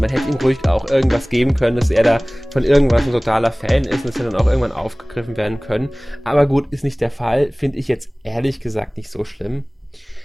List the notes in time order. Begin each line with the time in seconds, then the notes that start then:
Already playing: A4 E5 B5
0.09 closed hi-hat
0.17 snare
0.32 closed hi-hat
0.41 snare, open hi-hat
0.56 closed hi-hat
0.64 B3, kick, closed hi-hat
0.79 closed hi-hat
0.88 C#5, cross-stick, open hi-hat
1.01 F#4, kick, closed hi-hat
1.11 snare
1.34 open hi-hat
1.49 kick
1.58 closed hi-hat
1.81 kick, open hi-hat
1.96 cross-stick, closed hi-hat
2.05 snare
2.20 closed hi-hat
2.28 open hi-hat
2.43 closed hi-hat
2.52 A4, closed hi-hat
2.66 E5, closed hi-hat
2.75 cross-stick, open hi-hat
2.90 B5, kick, closed hi-hat
2.98 snare
3.22 open hi-hat
3.46 closed hi-hat
3.60 cross-stick
3.69 kick, open hi-hat
3.84 closed hi-hat
3.92 snare
4.07 closed hi-hat
4.16 snare, open hi-hat
4.31 closed hi-hat
4.39 B1 B3, kick, crash
4.48 F#4
4.56 C#5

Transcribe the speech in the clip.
Man hätte ihm ruhig auch irgendwas geben können, dass er da von irgendwas ein totaler Fan ist und dass er dann auch irgendwann aufgegriffen werden können. Aber gut, ist nicht der Fall. Finde ich jetzt ehrlich gesagt nicht so schlimm.